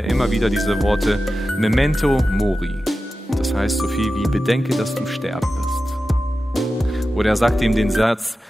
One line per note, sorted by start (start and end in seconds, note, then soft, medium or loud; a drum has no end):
0.06 0.78 E1 loud
0.06 3.27 G3 medium
0.06 3.28 D4 medium
0.06 3.29 E4 medium
0.06 kick loud
0.06 closed hi-hat medium
0.06 crash loud
0.12 3.30 F#4 medium
0.12 3.31 B4 medium
0.34 closed hi-hat soft
0.56 3.32 E5 medium
0.56 1.44 G6 loud
0.56 closed hi-hat medium
0.81 1.50 E1 loud
0.81 kick loud
0.81 closed hi-hat medium
1.02 snare loud
1.02 closed hi-hat medium
1.27 cross-stick loud
1.27 closed hi-hat medium
1.48 1.72 G2 medium
1.48 1.94 F#6 loud
1.73 2.17 E1 loud
1.73 kick medium
1.73 cross-stick medium
1.73 closed hi-hat soft
1.94 3.85 F#6 loud
1.94 closed hi-hat medium
2.19 2.84 E1 loud
2.19 kick loud
2.19 closed hi-hat soft
2.40 closed hi-hat medium
2.86 snare loud
2.86 closed hi-hat medium
3.11 closed hi-hat medium
3.29 4.21 C2 loud
3.29 6.50 C4 medium
3.29 6.51 D4 medium
3.29 6.52 E4 medium
3.29 kick loud
3.29 closed hi-hat medium
3.35 6.53 G4 medium
3.35 6.54 C5 medium
3.79 5.48 D6 medium
3.79 closed hi-hat medium
4.03 closed hi-hat soft
4.25 5.38 C3 loud
4.25 kick loud
4.25 closed hi-hat medium
4.50 closed hi-hat medium
4.71 6.98 D5 medium
4.71 snare loud
4.71 closed hi-hat medium
4.96 cross-stick loud
4.96 closed hi-hat medium
5.42 6.07 C2 loud
5.42 6.98 C6 medium
5.42 kick medium
5.42 cross-stick medium
5.42 closed hi-hat soft
5.63 closed hi-hat medium
5.88 closed hi-hat soft
6.09 6.57 B1 loud
6.09 kick loud
6.09 closed hi-hat medium
6.54 6.79 B2 medium
6.54 7.44 B3 medium
6.54 7.48 D#4 medium
6.54 7.47 F#4 medium
6.54 7.49 A4 medium
6.54 7.49 C5 medium
6.54 snare loud
6.54 closed hi-hat medium
6.80 7.28 B1 loud
6.80 kick medium
6.80 closed hi-hat soft
7.02 closed hi-hat medium
7.27 7.47 A1 loud
7.45 8.03 E1 loud
7.45 8.03 B3 medium
7.45 8.03 E4 medium
7.45 8.03 F#4 medium
7.45 kick loud
7.45 closed hi-hat medium
7.50 8.03 G4 medium
7.50 8.03 D5 medium
7.73 closed hi-hat soft
7.94 8.03 G6 loud
7.94 closed hi-hat medium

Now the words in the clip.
immer wieder diese Worte, Memento Mori. Das heißt so viel wie, bedenke, dass du sterben wirst. Oder er sagte ihm den Satz,